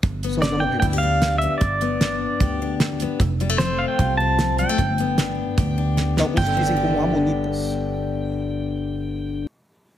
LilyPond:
<<
  \new Staff \with { instrumentName = "Pedal steel guitar" } { \time 4/4 \key g \mixolydian \tempo 4 = 151 r4 d''8 g''8 g''8 f''4 e''8 | d''2. r4 | r4 c''8 f''16 g''8. a''4 g''8~ | g''2.~ g''8 r8 |
g''1~ | g''1 | }
  \new Staff \with { instrumentName = "Steel-string acoustic guitar" } { \time 4/4 \key g \mixolydian << { r8 b8 d'4 e'16 g'16 d'4 b8 | r8 b8 d'4 g'8 d'4 b8 | r8 g16 a16 c'4 f'8 c'4 g16 a16 | r8 b8 d'4 g'8 d'4 b8 |
<d b d' g'>1~ | <d b d' g'>1 | } \\ { g,4 d4 g,4 d4 | g,4 d4 g,4 d4 | f,4 f4 c4 f4 | g,4 d4 g,4 d4 |
g,1~ | g,1 | } >> }
  \new Staff \with { instrumentName = "Upright bass" } { \clef bass \time 4/4 \key g \mixolydian g,,2 d,2 | g,,2 d,2 | f,,2 c,2 | g,,2 d,2 |
g,,1~ | g,,1 | }
  \new DrumStaff \with { instrumentName = "Drums" } \drummode { \time 4/4 <hh bd>8 hh8 <hh sn>4 <hh bd>4 <hh sn>8 hh8 | <hh bd>8 hh8 <hh sn>4 <hh bd>4 <hh sn>8 hh8 | <hh bd>8 hh8 <hh sn>4 <hh bd>4 <hh sn>8 hh8 | <hh bd>8 hh8 <hh sn>4 <hh bd>4 sn8 sn8 |
<cymc bd>4 r4 r4 r4 | r4 r4 r4 r4 | }
>>